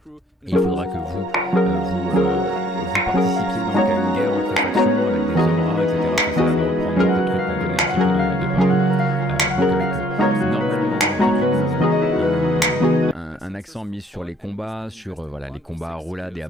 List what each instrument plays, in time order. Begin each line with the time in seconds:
0.52 synth pluck F#3 C#4 G#4 A#4, ambient pad F#3 C#4 A#5, harp F4
0.65 harp F#5
0.74 harp F#4
0.84 harp A#4
0.94 harp F5
1.04 harp C#5
1.14 harp F4
1.25 harp C#5
1.34 harp F4, finger snap
1.45 harp F#5
1.53 synth pluck F#3 C#4 G#4, harp F#4
1.57 synth pluck A#4
1.65 harp A#4
1.75 harp F5
1.85 harp C#5
1.95 harp F4
2.05 harp C#5
2.13 synth pluck F#3 C#4 G#4 A#4, harp F4
2.25 harp F#5
2.35 harp F#4
2.45 harp A#4
2.55 harp F5
2.66 harp C#5
2.75 harp F4
2.86 harp C#5
2.95 harp F4, finger snap
3.06 harp F#5
3.14 synth pluck F#3 C#4 G#4
3.18 synth pluck A#4
3.26 harp A#4
3.36 harp F5
3.46 harp C#5
3.56 harp F4
3.67 harp C#5
3.74 synth pluck G#3 B3 D#4 F#4 C#5 A#5, ambient pad G#3 B3 F#4, harp D#4
3.87 harp C#5
3.96 harp F#4
4.07 harp G#4
4.16 harp B4
4.27 harp A#4
4.36 harp D#4
4.47 harp A#4
4.56 harp D#4, finger snap
4.67 harp C#5
4.75 synth pluck G#3 B3 D#4 F#4 A#5, harp F#4
4.79 synth pluck C#5
4.87 harp G#4
4.97 harp B4
5.07 harp A#4
5.17 harp D#4
5.28 harp A#4
5.35 synth pluck E3 B3 F#4 D#5, ambient pad E3 D#5, harp D#4
5.39 synth pluck G#4
5.48 harp D#5
5.57 harp E4
5.68 harp F#4
5.77 harp B4
5.88 harp G#4
5.97 harp D#4
6.08 harp G#4
6.18 harp D#4, finger snap
6.28 harp D#5
6.36 synth pluck E3 B3 F#4 D#5, harp E4
6.40 synth pluck G#4
6.48 harp F#4
6.58 harp B4
6.68 harp G#4
6.78 harp D#4
6.89 harp G#4
6.96 ambient pad C#3 F#3, synth pluck F#3 C#4 G#4 A#4, harp F4
7.09 harp F#5
7.18 harp F#4
7.29 harp A#4
7.39 harp F5
7.49 harp C#5
7.59 harp F4
7.69 harp C#5
7.79 harp F4, finger snap
7.89 harp F#5
7.97 synth pluck F#3 C#4 G#4 A#4, harp F#4
8.09 harp A#4
8.19 harp F5
8.29 harp C#5
8.39 harp F4
8.49 harp C#5
8.57 synth pluck F#3 C#4 G#4, harp F4
8.61 synth pluck A#4
8.70 harp F#5
8.79 harp F#4
8.90 harp A#4
8.99 harp F5
9.10 harp C#5
9.20 harp F4
9.30 harp C#5
9.40 harp F4, finger snap
9.50 harp F#5
9.58 synth pluck F#3 C#4 G#4 A#4, harp F#4
9.70 harp A#4
9.80 harp F5
9.90 harp C#5
10.00 harp F4
10.11 harp C#5
10.18 ambient pad C#3 G#3 B3 F#4, synth pluck G#3 B3 D#4 F#4 C#5 A#5, harp D#4
10.31 harp C#5
10.40 harp F#4
10.51 harp G#4
10.61 harp B4
10.71 harp A#4
10.81 harp D#4
10.91 harp A#4
11.01 harp D#4, finger snap
11.11 harp C#5
11.19 synth pluck G#3 B3 D#4 F#4 A#5, harp F#4
11.23 synth pluck C#5
11.32 harp G#4
11.41 harp B4
11.52 harp A#4
11.62 harp D#4
11.72 harp A#4
11.79 synth pluck E3 B3 F#4 G#4 D#5, ambient pad E3 G#3 D#5, harp D#4
11.92 harp D#5
12.02 harp E4
12.12 harp F#4
12.22 harp B4
12.32 harp G#4
12.42 harp D#4
12.52 harp G#4
12.62 harp D#4, finger snap
12.72 harp D#5
12.80 synth pluck E3 B3 D#4 F#4 G#4, harp D#4
12.93 harp G#4
13.02 harp F#4